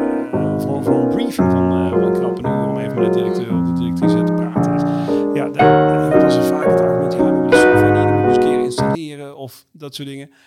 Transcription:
0, 0, Header, 1, 2, 480
1, 0, Start_track
1, 0, Tempo, 527241
1, 1258, Time_signature, 4, 2, 24, 8
1, 8149, End_track
2, 0, Start_track
2, 0, Title_t, "Grand piano"
2, 0, Program_c, 0, 0
2, 0, Note_on_c, 0, 58, 48
2, 0, Note_on_c, 0, 59, 40
2, 0, Note_on_c, 0, 61, 44
2, 0, Note_on_c, 0, 63, 45
2, 0, Note_on_c, 0, 65, 52
2, 0, Note_on_c, 0, 71, 79
2, 159, Note_off_c, 0, 58, 0
2, 159, Note_off_c, 0, 61, 0
2, 160, Note_off_c, 0, 59, 0
2, 161, Note_off_c, 0, 63, 0
2, 164, Note_off_c, 0, 65, 0
2, 302, Note_on_c, 0, 32, 55
2, 589, Note_off_c, 0, 71, 0
2, 718, Note_off_c, 0, 32, 0
2, 779, Note_on_c, 0, 58, 44
2, 785, Note_on_c, 0, 61, 42
2, 786, Note_on_c, 0, 59, 41
2, 789, Note_on_c, 0, 63, 38
2, 789, Note_on_c, 0, 65, 48
2, 1120, Note_off_c, 0, 58, 0
2, 1123, Note_off_c, 0, 59, 0
2, 1123, Note_off_c, 0, 61, 0
2, 1125, Note_off_c, 0, 63, 0
2, 1125, Note_off_c, 0, 65, 0
2, 1261, Note_on_c, 0, 42, 65
2, 1678, Note_off_c, 0, 42, 0
2, 1747, Note_on_c, 0, 54, 45
2, 1747, Note_on_c, 0, 56, 46
2, 1751, Note_on_c, 0, 58, 45
2, 1754, Note_on_c, 0, 65, 56
2, 2084, Note_off_c, 0, 54, 0
2, 2084, Note_off_c, 0, 56, 0
2, 2087, Note_off_c, 0, 58, 0
2, 2088, Note_off_c, 0, 65, 0
2, 2224, Note_on_c, 0, 37, 58
2, 2640, Note_off_c, 0, 37, 0
2, 2700, Note_on_c, 0, 54, 44
2, 2704, Note_on_c, 0, 58, 41
2, 2706, Note_on_c, 0, 56, 41
2, 2708, Note_on_c, 0, 65, 52
2, 3042, Note_off_c, 0, 54, 0
2, 3044, Note_off_c, 0, 56, 0
2, 3044, Note_off_c, 0, 58, 0
2, 3045, Note_off_c, 0, 65, 0
2, 3184, Note_on_c, 0, 41, 58
2, 3600, Note_off_c, 0, 41, 0
2, 3657, Note_on_c, 0, 53, 48
2, 3664, Note_on_c, 0, 56, 43
2, 3666, Note_on_c, 0, 63, 54
2, 4000, Note_off_c, 0, 53, 0
2, 4003, Note_off_c, 0, 56, 0
2, 4004, Note_off_c, 0, 63, 0
2, 4147, Note_on_c, 0, 50, 53
2, 4149, Note_on_c, 0, 34, 56
2, 4562, Note_off_c, 0, 50, 0
2, 4563, Note_off_c, 0, 34, 0
2, 4621, Note_on_c, 0, 56, 44
2, 4625, Note_on_c, 0, 58, 38
2, 4630, Note_on_c, 0, 62, 47
2, 4962, Note_off_c, 0, 56, 0
2, 4964, Note_off_c, 0, 58, 0
2, 4966, Note_off_c, 0, 62, 0
2, 5092, Note_on_c, 0, 78, 94
2, 5099, Note_on_c, 0, 51, 69
2, 5100, Note_on_c, 0, 39, 65
2, 5110, Note_on_c, 0, 70, 65
2, 5112, Note_on_c, 0, 73, 67
2, 5517, Note_off_c, 0, 39, 0
2, 5517, Note_off_c, 0, 51, 0
2, 5542, Note_off_c, 0, 78, 0
2, 5564, Note_on_c, 0, 75, 73
2, 5573, Note_off_c, 0, 70, 0
2, 5586, Note_on_c, 0, 54, 49
2, 5587, Note_on_c, 0, 70, 54
2, 5588, Note_on_c, 0, 66, 52
2, 5589, Note_on_c, 0, 61, 47
2, 5595, Note_on_c, 0, 63, 55
2, 5924, Note_off_c, 0, 54, 0
2, 5925, Note_off_c, 0, 61, 0
2, 5928, Note_off_c, 0, 63, 0
2, 6017, Note_off_c, 0, 73, 0
2, 6030, Note_on_c, 0, 73, 65
2, 6039, Note_off_c, 0, 70, 0
2, 6041, Note_off_c, 0, 66, 0
2, 6053, Note_on_c, 0, 70, 47
2, 6055, Note_on_c, 0, 66, 43
2, 6064, Note_on_c, 0, 34, 61
2, 6066, Note_off_c, 0, 75, 0
2, 6479, Note_off_c, 0, 34, 0
2, 6490, Note_off_c, 0, 73, 0
2, 6540, Note_on_c, 0, 54, 44
2, 6543, Note_on_c, 0, 61, 43
2, 6547, Note_on_c, 0, 63, 51
2, 6848, Note_on_c, 0, 71, 108
2, 6855, Note_off_c, 0, 63, 0
2, 6857, Note_off_c, 0, 66, 0
2, 6869, Note_on_c, 0, 63, 62
2, 6870, Note_on_c, 0, 66, 67
2, 6881, Note_off_c, 0, 54, 0
2, 6882, Note_off_c, 0, 61, 0
2, 6978, Note_off_c, 0, 70, 0
2, 7026, Note_on_c, 0, 44, 64
2, 7440, Note_off_c, 0, 44, 0
2, 7489, Note_off_c, 0, 66, 0
2, 7498, Note_on_c, 0, 56, 50
2, 7500, Note_on_c, 0, 59, 47
2, 7503, Note_on_c, 0, 66, 54
2, 7778, Note_off_c, 0, 71, 0
2, 7789, Note_off_c, 0, 63, 0
2, 7838, Note_off_c, 0, 56, 0
2, 7840, Note_off_c, 0, 59, 0
2, 7841, Note_off_c, 0, 66, 0
2, 7992, Note_on_c, 0, 37, 63
2, 8149, Note_off_c, 0, 37, 0
2, 8149, End_track
0, 0, End_of_file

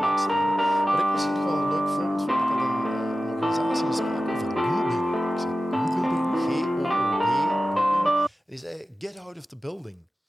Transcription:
0, 0, Header, 1, 2, 480
1, 0, Start_track
1, 0, Tempo, 567644
1, 17, Time_signature, 4, 2, 24, 8
1, 3377, Tempo, 582524
1, 6903, End_track
2, 0, Start_track
2, 0, Title_t, "Clean electric guitar"
2, 0, Program_c, 0, 27
2, 0, Note_on_c, 0, 55, 59
2, 0, Note_on_c, 0, 69, 81
2, 18, Note_on_c, 0, 43, 70
2, 25, Note_on_c, 0, 67, 96
2, 246, Note_off_c, 0, 67, 0
2, 249, Note_on_c, 0, 70, 82
2, 486, Note_off_c, 0, 55, 0
2, 486, Note_off_c, 0, 70, 0
2, 489, Note_on_c, 0, 55, 62
2, 494, Note_off_c, 0, 69, 0
2, 496, Note_on_c, 0, 70, 92
2, 731, Note_off_c, 0, 70, 0
2, 735, Note_on_c, 0, 67, 79
2, 963, Note_on_c, 0, 50, 54
2, 973, Note_on_c, 0, 62, 43
2, 1683, Note_off_c, 0, 43, 0
2, 1693, Note_on_c, 0, 43, 57
2, 1922, Note_off_c, 0, 43, 0
2, 1925, Note_on_c, 0, 45, 70
2, 1926, Note_off_c, 0, 67, 0
2, 1928, Note_off_c, 0, 50, 0
2, 1933, Note_off_c, 0, 62, 0
2, 1933, Note_on_c, 0, 60, 60
2, 1937, Note_on_c, 0, 67, 61
2, 1943, Note_on_c, 0, 72, 70
2, 2177, Note_off_c, 0, 67, 0
2, 2180, Note_on_c, 0, 67, 52
2, 2406, Note_off_c, 0, 55, 0
2, 2410, Note_on_c, 0, 57, 63
2, 2892, Note_on_c, 0, 52, 57
2, 2894, Note_off_c, 0, 72, 0
2, 2897, Note_on_c, 0, 69, 55
2, 3124, Note_off_c, 0, 60, 0
2, 3134, Note_on_c, 0, 60, 56
2, 3360, Note_off_c, 0, 57, 0
2, 3371, Note_on_c, 0, 57, 61
2, 3612, Note_off_c, 0, 67, 0
2, 3615, Note_on_c, 0, 67, 59
2, 3819, Note_off_c, 0, 45, 0
2, 3819, Note_off_c, 0, 57, 0
2, 3821, Note_off_c, 0, 52, 0
2, 3823, Note_off_c, 0, 69, 0
2, 3838, Note_off_c, 0, 60, 0
2, 3844, Note_on_c, 0, 53, 65
2, 3848, Note_on_c, 0, 60, 53
2, 3851, Note_off_c, 0, 67, 0
2, 3854, Note_on_c, 0, 67, 57
2, 3861, Note_on_c, 0, 69, 59
2, 4074, Note_off_c, 0, 67, 0
2, 4084, Note_on_c, 0, 67, 50
2, 4318, Note_on_c, 0, 57, 62
2, 4799, Note_off_c, 0, 69, 0
2, 4805, Note_on_c, 0, 48, 51
2, 4809, Note_on_c, 0, 69, 56
2, 5049, Note_off_c, 0, 60, 0
2, 5058, Note_on_c, 0, 60, 54
2, 5293, Note_off_c, 0, 53, 0
2, 5302, Note_on_c, 0, 52, 53
2, 5540, Note_off_c, 0, 52, 0
2, 5543, Note_on_c, 0, 53, 59
2, 5725, Note_off_c, 0, 67, 0
2, 5728, Note_on_c, 0, 65, 67
2, 5752, Note_off_c, 0, 57, 0
2, 5755, Note_off_c, 0, 48, 0
2, 5757, Note_off_c, 0, 69, 0
2, 5776, Note_on_c, 0, 67, 79
2, 5782, Note_on_c, 0, 43, 60
2, 5784, Note_off_c, 0, 53, 0
2, 5785, Note_off_c, 0, 65, 0
2, 5788, Note_off_c, 0, 60, 0
2, 5958, Note_on_c, 0, 69, 56
2, 6019, Note_off_c, 0, 67, 0
2, 6022, Note_on_c, 0, 70, 73
2, 6265, Note_on_c, 0, 55, 50
2, 6481, Note_off_c, 0, 70, 0
2, 6484, Note_on_c, 0, 72, 81
2, 6498, Note_off_c, 0, 69, 0
2, 6722, Note_off_c, 0, 72, 0
2, 6725, Note_on_c, 0, 74, 79
2, 6736, Note_on_c, 0, 50, 50
2, 6903, Note_off_c, 0, 43, 0
2, 6903, Note_off_c, 0, 50, 0
2, 6903, Note_off_c, 0, 55, 0
2, 6903, Note_off_c, 0, 74, 0
2, 6903, End_track
0, 0, End_of_file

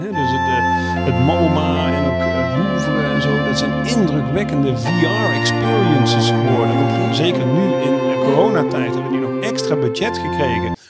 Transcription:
0, 0, Header, 1, 5, 480
1, 0, Start_track
1, 0, Key_signature, -1, "major"
1, 0, Tempo, 826446
1, 68, Time_signature, 3, 2, 24, 8
1, 1023, Tempo, 775194
1, 3423, Tempo, 841515
1, 4383, Tempo, 902256
1, 5343, Tempo, 842697
1, 6268, End_track
2, 0, Start_track
2, 0, Title_t, "Violin"
2, 0, Program_c, 0, 40
2, 72, Note_on_c, 0, 81, 114
2, 561, Note_on_c, 0, 77, 101
2, 570, Note_off_c, 0, 81, 0
2, 1022, Note_on_c, 0, 76, 114
2, 1031, Note_off_c, 0, 77, 0
2, 1513, Note_on_c, 0, 74, 114
2, 1523, Note_off_c, 0, 76, 0
2, 2698, Note_off_c, 0, 74, 0
2, 2935, Note_on_c, 0, 82, 127
2, 3399, Note_off_c, 0, 82, 0
2, 3424, Note_on_c, 0, 79, 110
2, 3896, Note_on_c, 0, 77, 99
2, 3905, Note_off_c, 0, 79, 0
2, 4385, Note_on_c, 0, 72, 107
2, 4393, Note_off_c, 0, 77, 0
2, 5344, Note_off_c, 0, 72, 0
2, 5841, Note_on_c, 0, 81, 92
2, 6268, Note_off_c, 0, 81, 0
2, 6268, End_track
3, 0, Start_track
3, 0, Title_t, "Violin"
3, 0, Program_c, 1, 40
3, 70, Note_on_c, 1, 69, 67
3, 1485, Note_off_c, 1, 69, 0
3, 1509, Note_on_c, 1, 65, 62
3, 2908, Note_off_c, 1, 65, 0
3, 2929, Note_on_c, 1, 65, 76
3, 3897, Note_on_c, 1, 67, 74
3, 3905, Note_off_c, 1, 65, 0
3, 4380, Note_on_c, 1, 69, 65
3, 4388, Note_off_c, 1, 67, 0
3, 5345, Note_on_c, 1, 72, 60
3, 5353, Note_off_c, 1, 69, 0
3, 5722, Note_off_c, 1, 72, 0
3, 5842, Note_on_c, 1, 72, 52
3, 6268, Note_off_c, 1, 72, 0
3, 6268, End_track
4, 0, Start_track
4, 0, Title_t, "Viola"
4, 0, Program_c, 2, 41
4, 69, Note_on_c, 2, 60, 72
4, 2909, Note_off_c, 2, 60, 0
4, 2940, Note_on_c, 2, 62, 76
4, 3875, Note_off_c, 2, 62, 0
4, 3899, Note_on_c, 2, 61, 72
4, 4375, Note_off_c, 2, 61, 0
4, 4383, Note_on_c, 2, 65, 62
4, 4809, Note_off_c, 2, 65, 0
4, 4867, Note_on_c, 2, 69, 64
4, 5107, Note_on_c, 2, 65, 68
4, 5115, Note_off_c, 2, 69, 0
4, 5343, Note_on_c, 2, 67, 62
4, 5352, Note_off_c, 2, 65, 0
4, 5594, Note_off_c, 2, 67, 0
4, 5597, Note_on_c, 2, 69, 61
4, 5831, Note_off_c, 2, 69, 0
4, 5834, Note_on_c, 2, 65, 59
4, 6268, Note_off_c, 2, 65, 0
4, 6268, End_track
5, 0, Start_track
5, 0, Title_t, "Cello"
5, 0, Program_c, 3, 42
5, 63, Note_on_c, 3, 41, 80
5, 1511, Note_on_c, 3, 38, 73
5, 1521, Note_off_c, 3, 41, 0
5, 2929, Note_off_c, 3, 38, 0
5, 2933, Note_on_c, 3, 46, 92
5, 4360, Note_off_c, 3, 46, 0
5, 4384, Note_on_c, 3, 48, 73
5, 5699, Note_off_c, 3, 48, 0
5, 5837, Note_on_c, 3, 41, 62
5, 6268, Note_off_c, 3, 41, 0
5, 6268, End_track
0, 0, End_of_file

